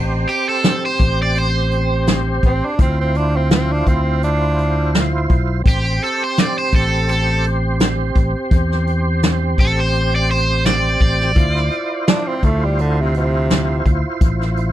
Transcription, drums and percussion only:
0.28 closed hi-hat medium
0.64 snare loud
0.64 closed hi-hat medium
1.00 kick medium
1.00 closed hi-hat medium
1.35 closed hi-hat medium
1.71 closed hi-hat medium
2.07 snare medium
2.07 closed hi-hat medium
2.43 kick medium
2.43 closed hi-hat medium
2.79 kick loud
2.79 closed hi-hat medium
3.15 closed hi-hat medium
3.50 snare loud
3.50 closed hi-hat medium
3.87 kick medium
3.87 closed hi-hat medium
4.23 closed hi-hat medium
4.58 closed hi-hat medium
4.94 snare medium
4.94 closed hi-hat medium
5.30 kick medium
5.30 closed hi-hat medium
5.66 kick loud
5.66 closed hi-hat medium
6.02 closed hi-hat medium
6.37 snare loud
6.37 closed hi-hat medium
6.73 kick medium
6.73 closed hi-hat medium
7.08 closed hi-hat medium
7.44 closed hi-hat medium
7.80 snare loud
7.80 closed hi-hat medium
8.16 kick medium
8.16 closed hi-hat medium
8.51 kick loud
8.51 closed hi-hat medium
8.72 snare soft
8.87 closed hi-hat medium
9.23 snare loud
9.23 closed hi-hat medium
9.58 kick medium
9.58 closed hi-hat medium
9.93 closed hi-hat medium
10.30 closed hi-hat medium
10.65 snare loud
10.65 closed hi-hat medium
11.01 kick medium
11.01 closed hi-hat medium
11.21 snare soft
11.36 kick loud
11.36 closed hi-hat medium
11.56 snare soft
11.71 closed hi-hat medium
12.07 snare loud
12.07 closed hi-hat medium
12.43 kick medium
12.43 closed hi-hat medium
12.79 closed hi-hat medium
13.14 closed hi-hat medium
13.50 snare loud
13.50 closed hi-hat medium
13.86 kick medium
13.86 closed hi-hat medium
14.21 kick loud
14.21 closed hi-hat medium
14.41 snare soft
14.57 closed hi-hat medium

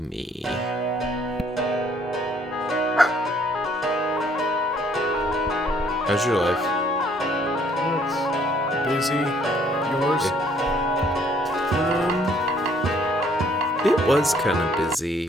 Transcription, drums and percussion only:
11.71 bodhran medium
11.91 bodhran medium
12.10 bodhran medium
12.28 bodhran medium
12.48 bodhran medium
12.66 bodhran medium
12.84 bodhran medium
13.23 bodhran medium
13.40 bodhran medium
13.61 bodhran medium
13.79 bodhran medium
13.88 bodhran medium
13.98 bodhran medium
14.17 bodhran medium
14.35 bodhran medium
14.54 bodhran medium
14.74 bodhran medium

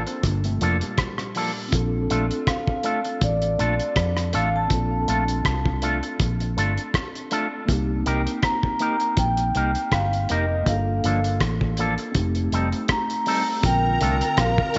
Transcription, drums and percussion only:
0.07 closed hi-hat soft
0.23 kick loud
0.23 closed hi-hat medium
0.44 closed hi-hat soft
0.61 closed hi-hat medium
0.81 closed hi-hat soft
0.98 kick loud
0.98 cross-stick medium
0.98 closed hi-hat medium
1.18 cross-stick medium
1.18 closed hi-hat medium
1.35 open hi-hat medium
1.72 kick loud
1.72 closed hi-hat medium
2.10 closed hi-hat medium
2.31 closed hi-hat soft
2.47 kick medium
2.47 cross-stick medium
2.47 closed hi-hat medium
2.67 kick medium
2.83 closed hi-hat medium
3.05 closed hi-hat soft
3.21 kick loud
3.21 closed hi-hat medium
3.42 closed hi-hat soft
3.59 closed hi-hat medium
3.80 closed hi-hat soft
3.96 kick loud
3.96 cross-stick medium
3.96 closed hi-hat medium
4.17 cross-stick medium
4.17 closed hi-hat medium
4.33 closed hi-hat medium
4.70 kick medium
4.70 closed hi-hat medium
5.08 closed hi-hat medium
5.28 closed hi-hat medium
5.45 kick medium
5.45 cross-stick medium
5.45 closed hi-hat medium
5.66 kick medium
5.82 closed hi-hat medium
6.03 closed hi-hat soft
6.20 kick loud
6.20 closed hi-hat medium
6.40 closed hi-hat soft
6.58 closed hi-hat medium
6.78 closed hi-hat soft
6.94 kick loud
6.94 cross-stick medium
6.94 closed hi-hat medium
7.15 closed hi-hat soft
7.31 closed hi-hat medium
7.68 kick loud
7.68 closed hi-hat medium
8.06 closed hi-hat medium
8.27 closed hi-hat medium
8.43 kick medium
8.43 cross-stick medium
8.43 closed hi-hat medium
8.63 kick medium
8.79 closed hi-hat medium
9.00 closed hi-hat soft
9.17 kick loud
9.17 closed hi-hat medium
9.37 closed hi-hat medium
9.55 closed hi-hat medium
9.75 closed hi-hat soft
9.92 kick loud
9.92 cross-stick medium
9.92 closed hi-hat medium
10.13 closed hi-hat soft
10.29 closed hi-hat medium
10.66 kick loud
10.66 closed hi-hat medium
11.04 closed hi-hat medium
11.24 closed hi-hat soft
11.40 kick loud
11.40 cross-stick medium
11.40 closed hi-hat medium
11.61 kick medium
11.77 closed hi-hat medium
11.98 closed hi-hat soft
12.15 kick loud
12.15 closed hi-hat medium
12.35 closed hi-hat soft
12.52 closed hi-hat medium
12.72 closed hi-hat soft
12.88 kick loud
12.88 cross-stick loud
12.88 closed hi-hat medium
13.10 closed hi-hat soft
13.26 open hi-hat medium
13.63 kick loud
13.63 closed hi-hat loud
14.01 closed hi-hat medium
14.21 closed hi-hat medium
14.37 kick loud
14.37 cross-stick loud
14.37 closed hi-hat medium
14.58 kick medium
14.74 closed hi-hat medium

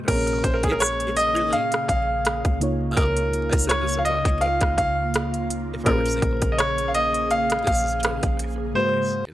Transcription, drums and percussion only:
0.08 kick loud
0.08 closed hi-hat medium
0.08 crash medium
0.27 closed hi-hat medium
0.44 kick medium
0.44 closed hi-hat medium
0.63 kick medium
0.63 closed hi-hat medium
0.80 cross-stick loud
0.80 closed hi-hat medium
1.00 closed hi-hat soft
1.17 closed hi-hat medium
1.36 closed hi-hat soft
1.53 closed hi-hat medium
1.72 cross-stick medium
1.72 closed hi-hat medium
1.89 kick medium
1.89 closed hi-hat medium
2.25 cross-stick loud
2.25 closed hi-hat medium
2.45 kick loud
2.45 closed hi-hat soft
2.61 closed hi-hat medium
2.97 kick loud
2.97 closed hi-hat medium
3.17 closed hi-hat medium
3.33 closed hi-hat medium
3.53 kick medium
3.53 closed hi-hat medium
3.69 cross-stick loud
3.69 closed hi-hat medium
3.89 closed hi-hat medium
4.05 closed hi-hat medium
4.25 kick loud
4.25 closed hi-hat soft
4.41 closed hi-hat medium
4.61 kick medium
4.61 cross-stick medium
4.61 closed hi-hat medium
4.78 kick medium
4.78 closed hi-hat medium
5.14 cross-stick loud
5.14 closed hi-hat medium
5.34 closed hi-hat soft
5.50 closed hi-hat medium
5.86 kick loud
5.86 closed hi-hat medium
6.06 closed hi-hat soft
6.22 kick medium
6.22 closed hi-hat medium
6.42 kick medium
6.42 closed hi-hat medium
6.59 cross-stick loud
6.59 closed hi-hat medium
6.78 closed hi-hat medium
6.94 closed hi-hat medium
7.14 closed hi-hat soft
7.31 closed hi-hat medium
7.50 cross-stick loud
7.50 closed hi-hat medium
7.67 kick medium
7.67 closed hi-hat medium
8.03 cross-stick loud
8.03 closed hi-hat medium
8.23 kick loud
8.23 closed hi-hat soft
8.39 closed hi-hat medium

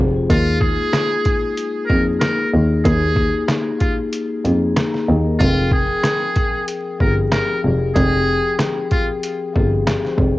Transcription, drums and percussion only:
0.30 kick loud
0.30 closed hi-hat medium
0.61 kick loud
0.93 cross-stick medium
0.93 snare loud
0.93 closed hi-hat medium
1.25 kick medium
1.25 closed hi-hat soft
1.57 closed hi-hat medium
1.90 kick medium
2.21 cross-stick loud
2.21 snare loud
2.21 closed hi-hat medium
2.85 kick loud
2.85 closed hi-hat medium
3.16 kick loud
3.48 cross-stick medium
3.48 snare loud
3.48 closed hi-hat medium
3.80 kick medium
3.80 closed hi-hat soft
4.13 closed hi-hat medium
4.45 closed hi-hat medium
4.76 cross-stick loud
4.76 snare loud
4.76 closed hi-hat medium
4.94 snare soft
5.40 kick loud
5.40 closed hi-hat medium
5.71 kick loud
6.03 cross-stick medium
6.03 snare loud
6.03 closed hi-hat medium
6.36 kick medium
6.36 closed hi-hat soft
6.68 closed hi-hat medium
7.00 kick medium
7.32 cross-stick loud
7.32 snare loud
7.32 closed hi-hat medium
7.96 kick loud
7.96 closed hi-hat medium
8.59 cross-stick medium
8.59 snare loud
8.59 closed hi-hat medium
8.91 kick medium
8.91 closed hi-hat soft
9.23 closed hi-hat medium
9.56 kick medium
9.87 cross-stick loud
9.87 snare loud
9.87 closed hi-hat medium
10.05 snare soft
10.18 kick medium

